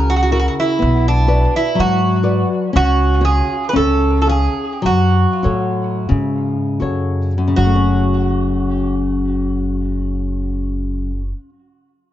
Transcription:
Already playing: C#2 C#3 E4 F#4 A#4
0.10 F#4
0.16 F#4
0.23 F#4
0.31 E4 F#4 A#4
0.40 F#4
0.48 F#4
0.60 E4
0.79 B1 B3
1.08 D4
1.27 F#4 B4 D5
1.56 E4
1.75 G#2 F#3
1.80 F#4
2.23 F#4 B4 D5
2.73 C#2 C#4 F#4
3.21 F#4 G#4 C#5
3.25 G#4
3.69 B4
3.73 C#2 C#4 A4
4.22 A4
4.26 G#4 C#5 F5
4.82 F#2 F#3 F#4
5.43 A2 F#4 A4 C#5
6.09 G#2 C#3
6.80 F#2 F#4 A4 C#5
7.38 F#2
7.48 C#3
7.56 F#1 F#3 F#4
7.66 A3
7.76 C#4

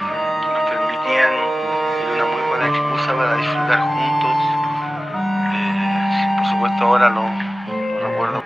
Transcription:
0.10 D#3 D#5 A#5
1.05 C5
1.36 A#4 C6
1.40 A#5
2.60 D3 D5 C6
3.08 C5
3.23 D5
3.40 D#5
3.55 F#5
3.72 G5
3.86 A5 C6
4.81 F#5
4.98 D#5
5.13 G3 F#5 A#5
5.77 G5 A#5
7.67 A2 C5
7.99 A#2
8.31 C3 A4 D5

